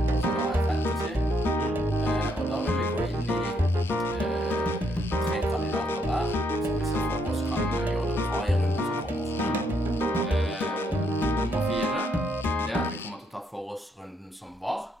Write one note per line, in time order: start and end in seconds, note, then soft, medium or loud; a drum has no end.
0.00 0.18 A#1 loud
0.00 0.20 D#3 medium
0.00 0.20 D#4 medium
0.00 0.20 G4 medium
0.08 high timbale medium
0.23 0.52 G3 loud
0.23 0.45 D#4 medium
0.23 0.45 G4 medium
0.23 0.52 G4 medium
0.23 0.45 A#4 medium
0.23 0.55 C5 loud
0.23 high conga medium
0.23 low conga medium
0.23 low timbale medium
0.23 short guiro medium
0.39 low timbale medium
0.39 short guiro medium
0.54 1.03 D#2 medium
0.54 0.68 G3 loud
0.54 0.68 G4 medium
0.54 0.69 A#4 loud
0.54 cowbell loud
0.54 high conga soft
0.54 long guiro medium
0.70 0.84 D#3 medium
0.70 0.84 D#4 medium
0.70 0.83 G4 medium
0.84 0.92 G3 medium
0.84 1.06 D#4 medium
0.84 0.91 G4 medium
0.84 1.06 G4 medium
0.84 0.92 A#4 loud
0.84 1.06 A#4 medium
0.84 high conga medium
0.84 short guiro medium
1.00 1.06 G3 medium
1.00 1.07 G4 medium
1.00 1.07 A#4 medium
1.00 short guiro medium
1.14 1.39 A#1 loud
1.14 1.29 D#3 medium
1.14 1.30 D#4 medium
1.14 1.31 G4 medium
1.14 cowbell medium
1.14 high conga soft
1.14 long guiro medium
1.31 1.45 F3 medium
1.31 1.45 F4 medium
1.31 1.45 G#4 medium
1.45 1.78 D#2 medium
1.45 1.60 D#3 medium
1.45 1.67 D#4 medium
1.45 1.60 D#4 medium
1.45 1.67 G4 medium
1.45 1.60 G4 medium
1.45 1.67 A#4 medium
1.45 high conga medium
1.45 low timbale medium
1.45 short guiro medium
1.60 1.89 D#3 medium
1.60 1.90 D#4 medium
1.60 1.89 G#4 medium
1.60 short guiro medium
1.75 2.25 G#1 medium
1.75 cowbell loud
1.75 high conga soft
1.75 long guiro medium
1.91 2.20 D#3 medium
1.91 2.20 D#4 medium
1.91 2.20 G4 loud
2.06 2.28 D#4 medium
2.06 2.28 G#4 medium
2.06 2.28 C5 medium
2.06 high conga medium
2.06 short guiro medium
2.21 2.28 D3 medium
2.21 2.30 D4 medium
2.21 2.29 F4 medium
2.21 short guiro medium
2.36 2.61 D#2 medium
2.36 2.66 C3 medium
2.36 2.66 C4 medium
2.36 2.66 D#4 medium
2.36 cowbell medium
2.36 high conga soft
2.36 long guiro medium
2.67 2.99 F2 medium
2.67 2.96 G#3 medium
2.67 2.89 D#4 medium
2.67 2.89 G#4 medium
2.67 2.97 G#4 medium
2.67 2.89 C5 medium
2.67 2.97 C5 loud
2.67 high conga medium
2.67 low conga medium
2.67 short guiro medium
2.83 short guiro medium
2.98 3.47 A#1 medium
2.98 3.05 F3 medium
2.98 3.05 F4 medium
2.98 3.05 A#4 loud
2.98 cowbell loud
2.98 high conga soft
2.98 long guiro medium
3.14 3.20 D#3 medium
3.14 3.21 D#4 medium
3.14 3.20 G4 medium
3.28 3.42 F3 medium
3.28 3.50 D4 medium
3.28 3.50 F4 medium
3.28 3.43 F4 medium
3.28 3.50 A#4 medium
3.28 3.43 A#4 medium
3.28 high conga medium
3.28 short guiro medium
3.43 3.58 G3 medium
3.43 3.58 G4 medium
3.43 3.59 A#4 medium
3.43 short guiro medium
3.59 3.83 F2 medium
3.59 3.66 D3 medium
3.59 3.67 D4 medium
3.59 3.66 G4 medium
3.59 cowbell medium
3.59 high conga soft
3.59 long guiro medium
3.74 3.81 F3 medium
3.74 3.82 F4 medium
3.74 3.82 G#4 medium
3.89 4.19 A#1 medium
3.89 4.18 F3 medium
3.89 4.11 D4 medium
3.89 4.11 F4 medium
3.89 4.19 F4 medium
3.89 4.19 A#4 medium
3.89 4.11 A#4 medium
3.89 high conga medium
3.89 short guiro medium
4.05 short guiro medium
4.19 4.69 D#2 medium
4.19 4.77 G3 medium
4.19 4.78 G4 medium
4.19 4.77 A#4 medium
4.19 cowbell loud
4.19 high conga medium
4.19 long guiro medium
4.50 4.72 D#4 medium
4.50 4.72 G4 medium
4.50 4.72 A#4 medium
4.50 high conga medium
4.50 short guiro medium
4.66 low conga loud
4.66 short guiro medium
4.81 5.05 A#1 medium
4.81 cowbell medium
4.81 low conga medium
4.81 long guiro medium
4.97 low conga loud
5.11 5.36 D#2 medium
5.11 5.40 G3 medium
5.11 5.33 D#4 medium
5.11 5.33 G4 medium
5.11 5.40 G4 medium
5.11 5.33 A#4 medium
5.11 5.40 C5 loud
5.11 low conga medium
5.11 short guiro medium
5.27 low conga medium
5.27 short guiro medium
5.42 5.91 D#2 medium
5.42 5.56 G3 loud
5.42 5.57 G4 medium
5.42 5.57 A#4 loud
5.42 cowbell loud
5.42 high conga soft
5.42 long guiro medium
5.58 5.72 D#3 medium
5.58 5.72 D#4 medium
5.58 5.72 G4 medium
5.72 5.79 G3 medium
5.72 5.94 D#4 medium
5.72 5.94 G4 medium
5.72 5.80 G4 medium
5.72 5.94 A#4 medium
5.72 5.80 A#4 loud
5.72 high conga medium
5.72 short guiro medium
5.89 6.03 G3 medium
5.89 6.03 G4 medium
5.89 6.03 A#4 medium
5.89 short guiro medium
6.03 6.28 A#1 loud
6.03 6.18 D#3 medium
6.03 6.18 D#4 medium
6.03 6.18 G4 medium
6.03 cowbell medium
6.03 high conga soft
6.03 long guiro medium
6.19 6.33 F3 medium
6.19 6.33 F4 medium
6.19 6.35 G#4 medium
6.33 6.66 D#2 medium
6.33 6.41 D#3 medium
6.33 6.55 D#4 medium
6.33 6.41 D#4 medium
6.33 6.55 G4 medium
6.33 6.42 G4 medium
6.33 6.55 A#4 medium
6.33 high conga medium
6.33 short guiro medium
6.49 6.78 D#3 medium
6.49 6.78 D#4 medium
6.49 6.78 G#4 medium
6.49 short guiro medium
6.64 7.13 G#1 medium
6.64 cowbell loud
6.64 high conga soft
6.64 long guiro medium
6.80 7.08 D#3 medium
6.80 7.08 D#4 medium
6.80 7.09 G4 medium
6.95 7.16 D#4 medium
6.95 7.16 G#4 medium
6.95 7.17 C5 medium
6.95 high conga medium
6.95 short guiro medium
7.10 7.25 D3 medium
7.10 7.25 D4 medium
7.10 7.27 F4 medium
7.10 short guiro medium
7.25 7.50 D#2 loud
7.25 7.54 C3 medium
7.25 7.55 C4 medium
7.25 7.55 D#4 medium
7.25 cowbell medium
7.25 high conga soft
7.25 long guiro medium
7.56 7.86 G#1 medium
7.56 7.64 G#3 medium
7.56 7.77 D#4 medium
7.56 7.77 G#4 medium
7.56 7.64 G#4 medium
7.56 7.78 C5 medium
7.56 7.64 C5 medium
7.56 high conga medium
7.56 low conga medium
7.56 low timbale medium
7.56 short guiro medium
7.71 8.00 F3 medium
7.71 8.00 F4 medium
7.71 8.03 A#4 medium
7.71 short guiro medium
7.86 8.35 A#1 medium
7.86 cowbell loud
7.86 high conga soft
7.86 long guiro medium
8.03 8.17 F3 medium
8.03 8.17 F4 medium
8.03 8.18 G#4 medium
8.16 8.25 F3 medium
8.16 8.38 D4 medium
8.16 8.39 F4 medium
8.16 8.25 F4 medium
8.16 8.39 A#4 medium
8.16 8.26 A#4 medium
8.16 high conga medium
8.16 short guiro medium
8.32 8.41 G3 medium
8.32 8.40 G4 medium
8.32 8.40 A#4 medium
8.32 short guiro medium
8.47 8.72 F2 loud
8.47 8.77 D3 medium
8.47 8.76 D4 medium
8.47 8.80 G4 medium
8.47 cowbell medium
8.47 high conga soft
8.47 long guiro medium
8.78 9.09 A#1 medium
8.78 8.94 D3 medium
8.78 8.99 D4 medium
8.78 8.93 D4 medium
8.78 8.99 F4 medium
8.78 8.93 F4 medium
8.78 9.00 A#4 medium
8.78 high conga medium
8.78 low timbale medium
8.78 short guiro medium
8.93 9.02 D3 medium
8.93 9.01 D4 medium
8.93 9.01 F4 medium
8.93 short guiro medium
9.08 9.58 D#2 medium
9.08 9.97 A#2 medium
9.08 10.12 A#3 medium
9.08 10.12 D#4 medium
9.08 cowbell loud
9.08 high conga soft
9.08 long guiro medium
9.39 9.61 D#4 medium
9.39 9.61 G4 medium
9.39 9.61 A#4 medium
9.39 high conga medium
9.39 high timbale medium
9.39 short guiro medium
9.54 high conga medium
9.54 high timbale loud
9.54 short guiro medium
9.69 9.94 A#1 medium
9.69 cowbell medium
9.69 high conga medium
9.69 long guiro medium
9.86 low timbale medium
10.00 10.29 G3 medium
10.00 10.22 D#4 medium
10.00 10.22 G4 medium
10.00 10.29 G4 medium
10.00 10.22 A#4 loud
10.00 10.29 C5 medium
10.00 low timbale medium
10.00 short guiro medium
10.15 low conga medium
10.15 low timbale medium
10.15 short guiro medium
10.30 10.43 D#2 medium
10.30 10.45 G3 medium
10.30 10.45 G4 medium
10.30 10.45 A#4 medium
10.30 cowbell loud
10.30 high conga soft
10.30 long guiro medium
10.46 10.53 D#3 medium
10.46 10.54 D#4 medium
10.46 10.53 G4 medium
10.61 10.67 G3 medium
10.61 10.82 D#4 medium
10.61 10.83 G4 medium
10.61 10.67 G4 medium
10.61 10.67 A#4 medium
10.61 10.83 A#4 medium
10.61 cowbell medium
10.61 high conga medium
10.61 short guiro medium
10.73 10.91 G3 medium
10.73 10.76 G#3 medium
10.73 10.77 C5 medium
10.73 short guiro medium
10.77 10.91 G4 medium
10.77 10.91 A#4 medium
10.91 11.16 G2 medium
10.91 11.06 D#3 medium
10.91 11.06 D#4 medium
10.91 11.06 G4 medium
10.91 cowbell medium
10.91 high conga soft
10.91 low conga medium
10.91 long guiro medium
11.08 11.36 D#3 medium
11.08 11.36 D#4 medium
11.08 11.36 G4 medium
11.22 11.47 A#1 medium
11.22 11.43 D#4 medium
11.22 11.43 G4 medium
11.22 11.44 A#4 medium
11.22 cowbell medium
11.22 high conga medium
11.22 low timbale medium
11.22 short guiro medium
11.37 11.44 G3 medium
11.37 11.45 G4 medium
11.37 11.44 A#4 medium
11.37 high conga medium
11.37 short guiro medium
11.52 11.65 G#1 loud
11.52 12.40 C4 loud
11.52 12.41 C5 medium
11.52 12.40 D#5 loud
11.52 cowbell loud
11.52 high conga soft
11.52 low conga medium
11.52 long guiro medium
11.68 high conga medium
11.83 12.05 D#4 medium
11.83 12.05 G#4 medium
11.83 12.05 C5 medium
11.83 cowbell medium
11.83 high conga medium
11.83 short guiro medium
11.98 short guiro medium
12.13 12.38 C2 medium
12.13 cowbell medium
12.13 high conga soft
12.13 low conga medium
12.13 long guiro medium
12.44 12.69 D#2 medium
12.44 12.66 D#4 medium
12.44 12.66 G#4 medium
12.44 12.66 C5 loud
12.44 cowbell medium
12.44 high conga medium
12.44 short guiro medium
12.59 short guiro medium
12.74 12.89 D#2 loud
12.74 12.89 D#4 medium
12.74 12.89 G4 medium
12.74 12.89 A#4 loud
12.74 low conga medium
12.74 low timbale loud
12.74 long guiro loud